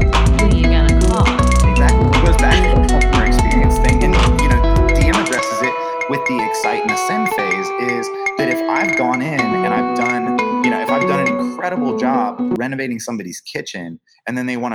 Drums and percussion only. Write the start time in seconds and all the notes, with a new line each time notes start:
0.01 kick, claves
0.14 clap
0.26 kick, closed hi-hat
0.39 closed hi-hat, claves
0.51 kick, closed hi-hat
0.64 claves
0.89 kick, closed hi-hat, claves
1.01 closed hi-hat
1.04 closed hi-hat
1.08 closed hi-hat
1.11 closed hi-hat
1.14 closed hi-hat
1.17 closed hi-hat
1.20 kick, closed hi-hat
1.26 clap, claves
1.39 kick, closed hi-hat
1.43 closed hi-hat
1.47 closed hi-hat
1.52 closed hi-hat, claves
1.56 closed hi-hat
1.60 closed hi-hat
1.64 kick
1.76 closed hi-hat, claves
1.89 closed hi-hat
2.01 kick
2.04 kick
2.08 kick
2.11 kick, clap, claves
2.14 kick
2.17 kick
2.20 kick
2.23 kick, closed hi-hat
2.26 kick
2.39 closed hi-hat, claves
2.51 kick, closed hi-hat
2.64 claves
2.76 kick
2.89 closed hi-hat
3.01 closed hi-hat, claves
3.14 kick, clap
3.26 claves
3.39 kick, closed hi-hat
3.51 closed hi-hat, claves
3.64 kick
3.76 closed hi-hat
3.85 closed hi-hat
3.89 kick, closed hi-hat, claves
3.93 closed hi-hat
4.01 closed hi-hat
4.14 clap, claves
4.18 clap
4.22 clap
4.26 kick, closed hi-hat
4.39 closed hi-hat, claves
4.51 kick, closed hi-hat
4.76 kick, closed hi-hat
4.89 claves
5.01 kick, closed hi-hat, claves
5.14 clap, closed hi-hat
5.26 closed hi-hat, claves
5.33 closed hi-hat
5.35 closed hi-hat, claves
5.39 claves
5.43 closed hi-hat, claves
5.64 claves
6.01 claves
6.26 claves
6.64 claves
6.89 claves
7.26 claves
7.51 claves
7.89 claves
8.26 claves
8.51 claves
8.76 claves
8.80 claves
8.85 claves
8.89 claves
8.93 claves
8.97 claves
9.14 claves
9.39 claves
10.01 claves
10.06 claves
10.10 claves
10.39 claves
10.64 claves
11.01 claves
11.26 claves